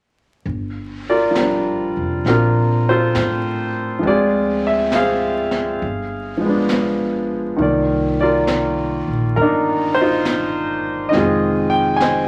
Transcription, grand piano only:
0, 0, Header, 1, 2, 480
1, 0, Start_track
1, 0, Key_signature, -2, "minor"
1, 0, Tempo, 892857
1, 247, Time_signature, 4, 2, 24, 8
1, 3126, Tempo, 884956
1, 6631, End_track
2, 0, Start_track
2, 0, Title_t, "Grand piano"
2, 0, Program_c, 0, 0
2, 364, Control_c, 0, 64, 127
2, 589, Note_on_c, 0, 74, 69
2, 590, Note_on_c, 0, 70, 49
2, 595, Note_on_c, 0, 65, 50
2, 702, Note_on_c, 0, 53, 43
2, 720, Note_on_c, 0, 55, 38
2, 761, Note_on_c, 0, 62, 44
2, 1213, Note_on_c, 0, 60, 35
2, 1216, Note_off_c, 0, 62, 0
2, 1219, Note_off_c, 0, 70, 0
2, 1224, Note_on_c, 0, 62, 41
2, 1225, Note_off_c, 0, 65, 0
2, 1227, Note_on_c, 0, 70, 63
2, 1233, Note_on_c, 0, 65, 46
2, 1235, Note_off_c, 0, 74, 0
2, 1553, Note_off_c, 0, 65, 0
2, 1554, Note_on_c, 0, 72, 77
2, 1556, Note_off_c, 0, 70, 0
2, 1561, Note_on_c, 0, 65, 54
2, 1563, Note_on_c, 0, 69, 53
2, 2137, Note_off_c, 0, 53, 0
2, 2145, Note_on_c, 0, 53, 50
2, 2160, Note_off_c, 0, 65, 0
2, 2161, Note_off_c, 0, 69, 0
2, 2162, Note_on_c, 0, 56, 47
2, 2166, Note_off_c, 0, 55, 0
2, 2172, Note_off_c, 0, 60, 0
2, 2176, Control_c, 0, 64, 0
2, 2178, Note_off_c, 0, 62, 0
2, 2182, Note_on_c, 0, 60, 46
2, 2187, Note_on_c, 0, 68, 57
2, 2189, Note_on_c, 0, 74, 75
2, 2194, Note_on_c, 0, 65, 54
2, 2197, Note_off_c, 0, 72, 0
2, 2280, Control_c, 0, 64, 127
2, 2485, Note_off_c, 0, 74, 0
2, 2509, Note_on_c, 0, 76, 76
2, 2645, Note_off_c, 0, 76, 0
2, 2654, Note_off_c, 0, 68, 0
2, 2661, Note_on_c, 0, 77, 70
2, 2662, Note_on_c, 0, 68, 52
2, 2666, Note_on_c, 0, 72, 51
2, 3114, Note_off_c, 0, 53, 0
2, 3114, Note_off_c, 0, 72, 0
2, 3117, Note_off_c, 0, 65, 0
2, 3123, Note_off_c, 0, 56, 0
2, 3133, Note_off_c, 0, 60, 0
2, 3134, Control_c, 0, 64, 0
2, 3228, Control_c, 0, 64, 127
2, 3429, Note_on_c, 0, 53, 49
2, 3448, Note_on_c, 0, 56, 42
2, 3471, Note_on_c, 0, 59, 41
2, 3493, Note_on_c, 0, 62, 49
2, 3921, Note_off_c, 0, 77, 0
2, 3922, Note_off_c, 0, 68, 0
2, 4075, Note_on_c, 0, 51, 45
2, 4076, Note_off_c, 0, 53, 0
2, 4084, Note_on_c, 0, 53, 41
2, 4085, Note_off_c, 0, 56, 0
2, 4096, Note_on_c, 0, 58, 44
2, 4097, Note_off_c, 0, 59, 0
2, 4097, Control_c, 0, 64, 0
2, 4104, Note_on_c, 0, 74, 50
2, 4108, Note_off_c, 0, 62, 0
2, 4204, Control_c, 0, 64, 127
2, 4415, Note_off_c, 0, 74, 0
2, 4423, Note_on_c, 0, 74, 67
2, 4430, Note_on_c, 0, 70, 51
2, 4435, Note_on_c, 0, 65, 49
2, 5042, Note_off_c, 0, 70, 0
2, 5050, Note_on_c, 0, 70, 72
2, 5069, Note_off_c, 0, 74, 0
2, 5078, Note_on_c, 0, 63, 50
2, 5079, Note_on_c, 0, 62, 52
2, 5362, Note_off_c, 0, 65, 0
2, 5366, Note_on_c, 0, 72, 84
2, 5386, Note_off_c, 0, 70, 0
2, 5395, Note_off_c, 0, 63, 0
2, 5403, Note_on_c, 0, 63, 51
2, 5403, Note_on_c, 0, 65, 56
2, 5979, Note_off_c, 0, 72, 0
2, 5987, Note_on_c, 0, 75, 74
2, 5988, Note_off_c, 0, 51, 0
2, 5994, Note_off_c, 0, 53, 0
2, 5996, Note_on_c, 0, 51, 43
2, 5998, Note_off_c, 0, 63, 0
2, 5998, Note_off_c, 0, 65, 0
2, 5999, Note_off_c, 0, 62, 0
2, 6002, Note_on_c, 0, 53, 39
2, 6009, Note_off_c, 0, 58, 0
2, 6010, Note_on_c, 0, 56, 39
2, 6013, Control_c, 0, 64, 0
2, 6019, Note_on_c, 0, 60, 46
2, 6027, Note_on_c, 0, 68, 55
2, 6030, Note_on_c, 0, 65, 56
2, 6096, Control_c, 0, 64, 127
2, 6317, Note_on_c, 0, 79, 82
2, 6334, Note_off_c, 0, 75, 0
2, 6462, Note_on_c, 0, 80, 69
2, 6482, Note_off_c, 0, 79, 0
2, 6492, Note_on_c, 0, 72, 50
2, 6492, Note_on_c, 0, 75, 48
2, 6631, Note_off_c, 0, 51, 0
2, 6631, Note_off_c, 0, 53, 0
2, 6631, Note_off_c, 0, 56, 0
2, 6631, Note_off_c, 0, 60, 0
2, 6631, Note_off_c, 0, 65, 0
2, 6631, Note_off_c, 0, 68, 0
2, 6631, Note_off_c, 0, 72, 0
2, 6631, Note_off_c, 0, 75, 0
2, 6631, Note_off_c, 0, 80, 0
2, 6631, End_track
0, 0, End_of_file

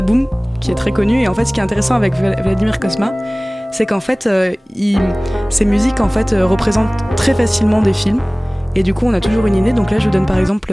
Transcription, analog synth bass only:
0, 0, Header, 1, 2, 480
1, 0, Start_track
1, 0, Tempo, 714286
1, 444, Time_signature, 6, 3, 24, 8
1, 7043, End_track
2, 0, Start_track
2, 0, Title_t, "Analog synth bass"
2, 0, Program_c, 0, 38
2, 0, Note_on_c, 0, 29, 85
2, 181, Note_off_c, 0, 29, 0
2, 213, Note_on_c, 0, 34, 78
2, 452, Note_on_c, 0, 36, 98
2, 462, Note_off_c, 0, 34, 0
2, 901, Note_off_c, 0, 36, 0
2, 934, Note_on_c, 0, 37, 81
2, 1145, Note_off_c, 0, 37, 0
2, 1176, Note_on_c, 0, 36, 95
2, 1623, Note_off_c, 0, 36, 0
2, 1653, Note_on_c, 0, 34, 83
2, 1865, Note_off_c, 0, 34, 0
2, 3336, Note_on_c, 0, 29, 104
2, 3815, Note_on_c, 0, 32, 100
2, 3825, Note_off_c, 0, 29, 0
2, 4026, Note_off_c, 0, 32, 0
2, 4054, Note_on_c, 0, 31, 93
2, 4502, Note_off_c, 0, 31, 0
2, 4536, Note_on_c, 0, 31, 97
2, 4746, Note_off_c, 0, 31, 0
2, 4776, Note_on_c, 0, 29, 111
2, 5223, Note_off_c, 0, 29, 0
2, 5256, Note_on_c, 0, 31, 98
2, 5467, Note_off_c, 0, 31, 0
2, 5498, Note_on_c, 0, 29, 95
2, 5981, Note_on_c, 0, 32, 97
2, 5991, Note_off_c, 0, 29, 0
2, 6189, Note_off_c, 0, 32, 0
2, 6220, Note_on_c, 0, 34, 112
2, 6665, Note_off_c, 0, 34, 0
2, 6703, Note_on_c, 0, 38, 97
2, 6910, Note_off_c, 0, 38, 0
2, 6942, Note_on_c, 0, 34, 100
2, 7043, Note_off_c, 0, 34, 0
2, 7043, End_track
0, 0, End_of_file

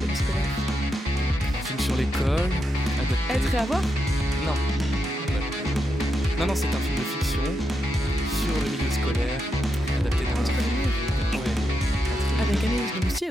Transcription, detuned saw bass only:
0, 0, Header, 1, 2, 480
1, 0, Start_track
1, 0, Key_signature, 4, "minor"
1, 0, Tempo, 483871
1, 1401, Time_signature, 4, 2, 24, 8
1, 13076, End_track
2, 0, Start_track
2, 0, Title_t, "Detuned saw bass"
2, 0, Program_c, 0, 39
2, 0, Note_on_c, 0, 37, 94
2, 152, Note_off_c, 0, 37, 0
2, 198, Note_on_c, 0, 37, 80
2, 514, Note_off_c, 0, 37, 0
2, 568, Note_on_c, 0, 37, 102
2, 872, Note_off_c, 0, 37, 0
2, 1049, Note_on_c, 0, 37, 89
2, 1353, Note_off_c, 0, 37, 0
2, 1400, Note_on_c, 0, 37, 96
2, 1497, Note_off_c, 0, 37, 0
2, 1772, Note_on_c, 0, 37, 98
2, 2074, Note_off_c, 0, 37, 0
2, 2123, Note_on_c, 0, 37, 79
2, 2437, Note_off_c, 0, 37, 0
2, 2491, Note_on_c, 0, 37, 100
2, 2973, Note_on_c, 0, 32, 82
2, 2988, Note_off_c, 0, 37, 0
2, 3052, Note_off_c, 0, 32, 0
2, 3320, Note_on_c, 0, 37, 96
2, 3417, Note_off_c, 0, 37, 0
2, 3695, Note_on_c, 0, 37, 95
2, 3996, Note_off_c, 0, 37, 0
2, 4042, Note_on_c, 0, 37, 80
2, 4356, Note_off_c, 0, 37, 0
2, 4415, Note_on_c, 0, 37, 104
2, 4894, Note_on_c, 0, 32, 82
2, 4909, Note_off_c, 0, 37, 0
2, 4973, Note_off_c, 0, 32, 0
2, 5238, Note_on_c, 0, 37, 100
2, 5336, Note_off_c, 0, 37, 0
2, 5611, Note_on_c, 0, 37, 92
2, 5914, Note_off_c, 0, 37, 0
2, 5960, Note_on_c, 0, 37, 81
2, 6276, Note_off_c, 0, 37, 0
2, 6334, Note_on_c, 0, 37, 100
2, 6810, Note_on_c, 0, 32, 83
2, 6825, Note_off_c, 0, 37, 0
2, 6891, Note_off_c, 0, 32, 0
2, 7158, Note_on_c, 0, 37, 100
2, 7255, Note_off_c, 0, 37, 0
2, 7534, Note_on_c, 0, 37, 93
2, 7835, Note_off_c, 0, 37, 0
2, 7879, Note_on_c, 0, 37, 80
2, 8195, Note_off_c, 0, 37, 0
2, 8250, Note_on_c, 0, 32, 90
2, 8553, Note_off_c, 0, 32, 0
2, 8734, Note_on_c, 0, 37, 78
2, 9036, Note_off_c, 0, 37, 0
2, 9078, Note_on_c, 0, 37, 102
2, 9176, Note_off_c, 0, 37, 0
2, 9453, Note_on_c, 0, 37, 95
2, 9755, Note_off_c, 0, 37, 0
2, 9802, Note_on_c, 0, 37, 82
2, 10116, Note_off_c, 0, 37, 0
2, 10175, Note_on_c, 0, 37, 103
2, 10651, Note_on_c, 0, 32, 79
2, 10666, Note_off_c, 0, 37, 0
2, 10731, Note_off_c, 0, 32, 0
2, 10998, Note_on_c, 0, 37, 100
2, 11096, Note_off_c, 0, 37, 0
2, 11372, Note_on_c, 0, 37, 98
2, 11674, Note_off_c, 0, 37, 0
2, 11718, Note_on_c, 0, 37, 79
2, 12035, Note_off_c, 0, 37, 0
2, 12091, Note_on_c, 0, 37, 103
2, 12575, Note_on_c, 0, 32, 84
2, 12590, Note_off_c, 0, 37, 0
2, 12653, Note_off_c, 0, 32, 0
2, 12920, Note_on_c, 0, 37, 101
2, 13017, Note_off_c, 0, 37, 0
2, 13076, End_track
0, 0, End_of_file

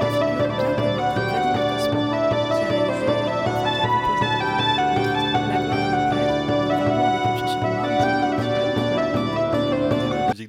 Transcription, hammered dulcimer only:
0, 0, Header, 1, 2, 480
1, 0, Start_track
1, 0, Tempo, 380228
1, 24, Time_signature, 3, 2, 24, 8
1, 13034, End_track
2, 0, Start_track
2, 0, Title_t, "Hammered dulcimer"
2, 0, Program_c, 0, 15
2, 0, Note_on_c, 0, 60, 68
2, 0, Note_on_c, 0, 64, 72
2, 0, Note_on_c, 0, 66, 66
2, 0, Note_on_c, 0, 69, 84
2, 13, Note_on_c, 0, 62, 71
2, 251, Note_off_c, 0, 64, 0
2, 256, Note_on_c, 0, 64, 70
2, 495, Note_off_c, 0, 62, 0
2, 501, Note_on_c, 0, 62, 70
2, 618, Note_off_c, 0, 62, 0
2, 623, Note_on_c, 0, 62, 64
2, 742, Note_off_c, 0, 60, 0
2, 747, Note_on_c, 0, 60, 67
2, 822, Note_off_c, 0, 69, 0
2, 992, Note_off_c, 0, 62, 0
2, 997, Note_on_c, 0, 62, 70
2, 1214, Note_off_c, 0, 66, 0
2, 1219, Note_on_c, 0, 66, 76
2, 1473, Note_on_c, 0, 67, 78
2, 1549, Note_off_c, 0, 66, 0
2, 1693, Note_on_c, 0, 66, 74
2, 1768, Note_off_c, 0, 67, 0
2, 1937, Note_off_c, 0, 62, 0
2, 1942, Note_on_c, 0, 62, 78
2, 2427, Note_off_c, 0, 62, 0
2, 2432, Note_on_c, 0, 62, 74
2, 2659, Note_off_c, 0, 64, 0
2, 2664, Note_on_c, 0, 64, 70
2, 2916, Note_off_c, 0, 62, 0
2, 2921, Note_on_c, 0, 62, 73
2, 3151, Note_off_c, 0, 64, 0
2, 3157, Note_on_c, 0, 64, 71
2, 3417, Note_off_c, 0, 62, 0
2, 3422, Note_on_c, 0, 62, 77
2, 3639, Note_off_c, 0, 60, 0
2, 3644, Note_on_c, 0, 60, 66
2, 3867, Note_off_c, 0, 62, 0
2, 3872, Note_on_c, 0, 62, 74
2, 4105, Note_off_c, 0, 64, 0
2, 4110, Note_on_c, 0, 64, 80
2, 4345, Note_off_c, 0, 66, 0
2, 4350, Note_on_c, 0, 66, 78
2, 4600, Note_on_c, 0, 69, 79
2, 4837, Note_on_c, 0, 71, 89
2, 4913, Note_off_c, 0, 60, 0
2, 5079, Note_off_c, 0, 71, 0
2, 5084, Note_on_c, 0, 71, 80
2, 5321, Note_off_c, 0, 69, 0
2, 5326, Note_on_c, 0, 69, 76
2, 5551, Note_on_c, 0, 67, 77
2, 5627, Note_off_c, 0, 66, 0
2, 5805, Note_off_c, 0, 69, 0
2, 5810, Note_on_c, 0, 69, 84
2, 6038, Note_on_c, 0, 66, 75
2, 6114, Note_off_c, 0, 67, 0
2, 6286, Note_on_c, 0, 67, 81
2, 6362, Note_off_c, 0, 66, 0
2, 6757, Note_on_c, 0, 66, 78
2, 6832, Note_off_c, 0, 67, 0
2, 6987, Note_off_c, 0, 66, 0
2, 6992, Note_on_c, 0, 66, 77
2, 7238, Note_on_c, 0, 67, 76
2, 7314, Note_off_c, 0, 66, 0
2, 7487, Note_on_c, 0, 66, 70
2, 7563, Note_off_c, 0, 67, 0
2, 7715, Note_off_c, 0, 62, 0
2, 7720, Note_on_c, 0, 62, 77
2, 7930, Note_off_c, 0, 64, 0
2, 7935, Note_on_c, 0, 64, 72
2, 8186, Note_off_c, 0, 62, 0
2, 8191, Note_on_c, 0, 62, 68
2, 8533, Note_off_c, 0, 71, 0
2, 8546, Note_off_c, 0, 64, 0
2, 8551, Note_on_c, 0, 64, 73
2, 8654, Note_off_c, 0, 66, 0
2, 8659, Note_on_c, 0, 66, 76
2, 9388, Note_off_c, 0, 66, 0
2, 9393, Note_on_c, 0, 66, 70
2, 9506, Note_off_c, 0, 69, 0
2, 9612, Note_off_c, 0, 64, 0
2, 9617, Note_on_c, 0, 64, 72
2, 9869, Note_off_c, 0, 62, 0
2, 9874, Note_on_c, 0, 62, 58
2, 10092, Note_on_c, 0, 67, 76
2, 10167, Note_off_c, 0, 66, 0
2, 10341, Note_on_c, 0, 66, 67
2, 10417, Note_off_c, 0, 67, 0
2, 10576, Note_off_c, 0, 62, 0
2, 10581, Note_on_c, 0, 62, 69
2, 11038, Note_off_c, 0, 62, 0
2, 11043, Note_on_c, 0, 62, 72
2, 11277, Note_off_c, 0, 64, 0
2, 11282, Note_on_c, 0, 64, 75
2, 11527, Note_off_c, 0, 62, 0
2, 11532, Note_on_c, 0, 62, 72
2, 11769, Note_off_c, 0, 64, 0
2, 11774, Note_on_c, 0, 64, 69
2, 12017, Note_off_c, 0, 62, 0
2, 12022, Note_on_c, 0, 62, 70
2, 12255, Note_on_c, 0, 60, 73
2, 12515, Note_off_c, 0, 62, 0
2, 12520, Note_on_c, 0, 62, 72
2, 12754, Note_off_c, 0, 66, 0
2, 12759, Note_on_c, 0, 66, 79
2, 12987, Note_on_c, 0, 67, 76
2, 13034, Note_off_c, 0, 60, 0
2, 13034, Note_off_c, 0, 62, 0
2, 13034, Note_off_c, 0, 64, 0
2, 13034, Note_off_c, 0, 66, 0
2, 13034, Note_off_c, 0, 67, 0
2, 13034, End_track
0, 0, End_of_file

